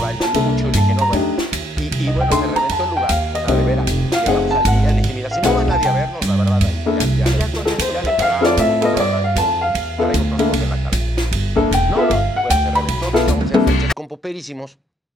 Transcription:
Already playing: upright bass A#1, grand piano A#5
0.19 grand piano A5, muted upright bass stroke, snare
0.34 upright bass C2, grand piano A#3 D4 E4 A4, kick, ride
0.73 upright bass G2, grand piano A5, kick, hi-hat pedal, ride
0.98 grand piano A#5, ride
1.12 upright bass F2, grand piano A3 D4 D#4 G4, kick, ride
1.37 muted upright bass stroke, snare
1.52 upright bass D#2, kick, hi-hat pedal, ride
1.77 kick, ride
1.91 upright bass C2, kick, ride
2.07 grand piano D#5
2.16 kick
2.21 grand piano G5
2.30 upright bass D2, grand piano A3 D4 D#4 A4 C6, kick, hi-hat pedal, ride
2.55 grand piano A#5, muted upright bass stroke, ride
2.69 upright bass F2, grand piano A5, kick, ride
2.97 grand piano G5
3.09 upright bass D#2, grand piano F5, kick, hi-hat pedal, ride
3.35 grand piano D#5, ride
3.47 upright bass C2, grand piano A3 C4 D#4 G4, kick, ride
3.87 upright bass F1, kick, hi-hat pedal, ride
4.11 grand piano F5, muted upright bass stroke, snare, ride
4.26 upright bass F#1, grand piano A3 C4 D#4 G#4 F#5, kick, ride
4.51 grand piano A5
4.65 upright bass G#1, grand piano F#5, kick, hi-hat pedal, ride
4.89 ride
5.04 upright bass A1, kick, ride
5.31 grand piano F5
5.43 upright bass B1, grand piano A3 C4 D#4 G#4 F#5, kick, snare, hi-hat pedal, ride
5.68 grand piano A5, kick
5.82 upright bass C2, grand piano G5, kick, ride
6.06 muted upright bass stroke
6.21 upright bass G2, kick, hi-hat pedal, ride
6.47 ride
6.61 upright bass E2, kick, ride
6.86 grand piano A#3 D4 E4 A4
7.00 upright bass C2, kick, hi-hat pedal, ride
7.26 snare, ride
7.39 upright bass D2, kick, ride
7.54 snare
7.65 grand piano A4, snare
7.78 upright bass E2, grand piano C5, kick, hi-hat pedal, ride
8.04 grand piano E5, muted upright bass stroke, kick, ride
8.18 upright bass F2, grand piano F5, kick, ride
8.41 grand piano C4 E4 F4 A4, snare
8.46 grand piano D5
8.57 upright bass A2, grand piano E5, kick, hi-hat pedal, ride
8.81 grand piano B3 E4 F4 A4 D#5, ride
8.94 upright bass G2, grand piano C#5, kick, ride
9.00 grand piano D5
9.24 grand piano F5
9.36 upright bass F2, grand piano A5, kick, hi-hat pedal, ride
9.61 grand piano F5
9.75 upright bass E2, kick, ride
9.98 grand piano B3 E4 F4 A4
10.14 upright bass D2, kick, hi-hat pedal, ride
10.38 grand piano A#3 D4 E4 A4, ride
10.53 upright bass C2, kick, ride
10.92 upright bass A#1, kick, hi-hat pedal, ride
11.17 snare, ride
11.31 upright bass G1, kick, ride
11.56 grand piano A#3 D4 E4 A4, kick
11.71 upright bass E1, grand piano G5, kick, hi-hat pedal, ride
11.95 grand piano B3 E4 F4 A4 E5, muted upright bass stroke
12.10 upright bass G1, grand piano F5, kick, ride
12.35 grand piano F#5, muted upright bass stroke
12.49 upright bass D2, grand piano G5, kick, hi-hat pedal, ride
12.75 grand piano B5, ride
12.88 upright bass B1, kick, ride
13.02 snare
13.13 grand piano B3 E4 F4 A4, snare
13.27 upright bass D2, hi-hat pedal, high tom
13.41 mid tom
13.52 grand piano C3 A#3 D4 E4 A4, muted upright bass stroke, mid tom
13.67 upright bass C2, kick, crash

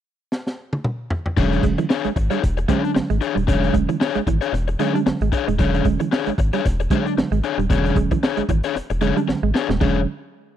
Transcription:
0.32 snare
0.47 snare
0.73 high tom
0.84 mid tom
1.10 floor tom
1.26 floor tom
1.36 analog synth bass E1, tine electric piano D3 F#3 G#3 C#4, overdriven electric guitar D4 G#4 C#5, kick, crash
1.52 muted clean electric guitar stroke, closed hi-hat
1.63 analog synth bass E1, clean electric guitar G#3, kick, closed hi-hat
1.78 clean electric guitar E3, muted overdriven electric guitar stroke, closed hi-hat
1.89 overdriven electric guitar D4 G#4 C#5, snare
2.04 analog synth bass G#1, clean electric guitar G#3, closed hi-hat
2.16 analog synth bass G#1, muted clean electric guitar stroke, muted overdriven electric guitar stroke, kick, closed hi-hat
2.30 clean electric guitar G3, overdriven electric guitar D4 G#4 C#5, closed hi-hat
2.42 analog synth bass E1, muted overdriven electric guitar stroke, kick, closed hi-hat
2.57 muted overdriven electric guitar stroke, closed hi-hat
2.68 tine electric piano D3 F#3 G#3 C#4, clean electric guitar G#3, overdriven electric guitar D4 G#4 C#5, kick, closed hi-hat
2.83 muted overdriven electric guitar stroke, closed hi-hat
2.95 analog synth bass G#1, muted overdriven electric guitar stroke, snare
3.10 analog synth bass G#1, clean electric guitar G#3, closed hi-hat
3.21 overdriven electric guitar D4 G#4 C#5, muted clean electric guitar stroke, closed hi-hat
3.35 analog synth bass D#1, clean electric guitar G3, muted overdriven electric guitar stroke, closed hi-hat
3.47 analog synth bass E1, tine electric piano D3 F#3 G#3 C#4, overdriven electric guitar D4 G#4 C#5, kick, closed hi-hat
3.63 muted clean electric guitar stroke, closed hi-hat
3.74 analog synth bass E1, clean electric guitar G#3, kick, closed hi-hat
3.89 clean electric guitar E3, muted overdriven electric guitar stroke, closed hi-hat
4.00 overdriven electric guitar D4 G#4 C#5, muted clean electric guitar stroke, snare
4.15 analog synth bass G#1, clean electric guitar G#3, closed hi-hat
4.27 analog synth bass G#1, clean electric guitar E3, muted overdriven electric guitar stroke, kick, closed hi-hat
4.41 overdriven electric guitar D4 G#4 C#5, closed hi-hat
4.53 analog synth bass E1, muted overdriven electric guitar stroke, muted clean electric guitar stroke, snare, closed hi-hat
4.68 muted overdriven electric guitar stroke, closed hi-hat
4.79 tine electric piano D3 F#3 G#3 C#4, clean electric guitar G#3, overdriven electric guitar D4 G#4 C#5, closed hi-hat
4.94 clean electric guitar G3, muted overdriven electric guitar stroke, closed hi-hat
5.06 analog synth bass G#1, muted overdriven electric guitar stroke, snare
5.21 analog synth bass G#1, clean electric guitar G#3, closed hi-hat
5.32 overdriven electric guitar D4 G#4 C#5, muted clean electric guitar stroke, kick, closed hi-hat
5.47 analog synth bass D#1, clean electric guitar G#3, muted overdriven electric guitar stroke, closed hi-hat
5.58 analog synth bass E1, tine electric piano D3 F#3 G#3 C#4, overdriven electric guitar D4 G#4 C#5, kick, closed hi-hat
5.74 muted clean electric guitar stroke, closed hi-hat
5.85 analog synth bass E1, clean electric guitar G#3, kick, closed hi-hat
6.00 clean electric guitar E3, muted overdriven electric guitar stroke, closed hi-hat
6.12 overdriven electric guitar D4 G#4 C#5, snare
6.26 analog synth bass G#1, clean electric guitar G#3, closed hi-hat
6.38 analog synth bass G#1, muted clean electric guitar stroke, muted overdriven electric guitar stroke, kick, closed hi-hat
6.53 clean electric guitar G3, overdriven electric guitar D4 G#4 C#5, closed hi-hat
6.65 analog synth bass E1, muted overdriven electric guitar stroke, kick, snare, closed hi-hat
6.80 muted overdriven electric guitar stroke, closed hi-hat
6.90 tine electric piano D3 F#3 G#3 D4, clean electric guitar G#3, overdriven electric guitar D4 G#4 C#5, kick, closed hi-hat
7.06 muted overdriven electric guitar stroke, closed hi-hat
7.17 analog synth bass G#1, muted overdriven electric guitar stroke, snare
7.31 analog synth bass G#1, clean electric guitar G#3, closed hi-hat
7.43 overdriven electric guitar D4 G#4 C#5, muted clean electric guitar stroke, closed hi-hat
7.58 analog synth bass D#1, clean electric guitar G3, muted overdriven electric guitar stroke, closed hi-hat
7.69 analog synth bass E1, tine electric piano D3 F#3 G#3 B3, overdriven electric guitar D4 G#4 C#5, kick, closed hi-hat
7.77 tine electric piano C#4
7.85 muted clean electric guitar stroke, closed hi-hat
7.96 analog synth bass E1, clean electric guitar G#3, kick, closed hi-hat
8.11 clean electric guitar E3, muted overdriven electric guitar stroke, kick, closed hi-hat
8.23 overdriven electric guitar D4 G#4 C#5, muted clean electric guitar stroke, snare
8.37 analog synth bass G#1, clean electric guitar G#3, closed hi-hat
8.49 analog synth bass G#1, clean electric guitar E3, muted overdriven electric guitar stroke, kick, closed hi-hat
8.63 overdriven electric guitar D4 G#4 C#5, closed hi-hat
8.75 analog synth bass E1, muted clean electric guitar stroke, muted overdriven electric guitar stroke, snare, closed hi-hat
8.90 analog synth bass E1, muted overdriven electric guitar stroke, closed hi-hat
9.01 tine electric piano D3 F#3 G#3 C#4, clean electric guitar G#3, overdriven electric guitar D4 G#4 C#5, closed hi-hat
9.16 clean electric guitar G3, muted overdriven electric guitar stroke, closed hi-hat
9.28 analog synth bass G#1, muted overdriven electric guitar stroke, snare
9.42 analog synth bass G#1, clean electric guitar G#3
9.54 overdriven electric guitar D4 G#4 C#5, muted clean electric guitar stroke, snare
9.69 analog synth bass D#1, clean electric guitar G#3, muted overdriven electric guitar stroke, snare
9.81 analog synth bass E1, tine electric piano D3 F#3 G#3 C#4, clean electric guitar G#3, overdriven electric guitar D4 G#4 C#5, kick, crash

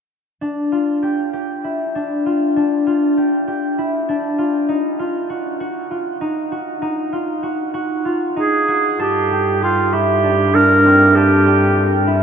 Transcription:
0.41 harp D4
0.72 harp F4
1.03 harp G4
1.33 harp G4
1.64 harp E4
1.95 harp D4
2.26 harp F4
2.56 harp D4
2.87 harp F4
3.17 harp G4
3.48 harp G4
3.78 harp E4
4.09 harp D4
4.38 harp F4
4.69 harp D#4
4.99 harp F4
5.30 harp F#4
5.60 harp F#4
5.91 harp F4
6.21 harp D#4
6.52 harp F#4
6.82 harp D#4
7.13 harp F4
7.43 harp F#4
7.74 harp F#4
8.05 harp F4
8.36 harp D#4, clarinet G#4
8.68 harp F#4
9.00 cello G2, clarinet G4, harp A4
9.31 harp G4
9.62 clarinet F4, harp G4
9.93 harp E4, clarinet G4
10.24 harp D4
10.54 harp D4, clarinet A#4
10.85 harp C4
11.15 clarinet G4, harp A4
11.46 harp G4
11.77 harp G4
12.07 harp E4

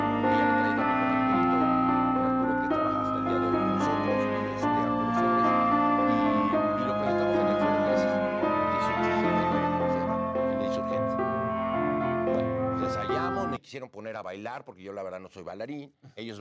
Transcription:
Already playing: double bass G#1, cello A#3, grand piano D4
0.23 grand piano C4, clarinet D4
0.77 double bass A#1, cello A3, clarinet C4, grand piano D4
1.33 cello F3, grand piano F4
1.61 grand piano D#4
1.88 grand piano D4
2.16 grand piano C4
2.43 clarinet D4
2.70 double bass G#1, clarinet C4, grand piano D#4, string section F4 C5 G#5
3.26 grand piano F4
3.53 cello G3, grand piano D#4
3.80 cello G#3, grand piano D4
4.08 grand piano C4
4.61 double bass A#1, clarinet A#3, grand piano D4, string section D4 A5
5.16 grand piano F4
5.43 cello C4, grand piano D#4
5.71 cello D4, grand piano D4
5.98 grand piano C4
6.23 clarinet A3
6.52 double bass G#1, clarinet G#3, grand piano D#4, string section F4 G#5
7.06 grand piano F4
7.34 cello G3, grand piano D#4
7.61 grand piano D4
7.88 grand piano C4
8.18 cello G#3
8.42 double bass F1, clarinet G3, cello A3, grand piano D#4, string section D#5 A5
8.96 grand piano F4
9.23 clarinet F3, grand piano D#4
9.52 grand piano D4
9.80 grand piano C4
10.07 clarinet A3
10.33 double bass F1, clarinet A3, grand piano C4
10.91 cello A2, grand piano C4
11.19 cello A#2, grand piano G4
11.49 cello C3
11.73 cello D3, grand piano F4
12.00 cello C3, grand piano F4
12.27 cello A2, grand piano C4
12.55 clarinet C4
12.82 grand piano C4
13.09 grand piano G4
13.36 clarinet A#3

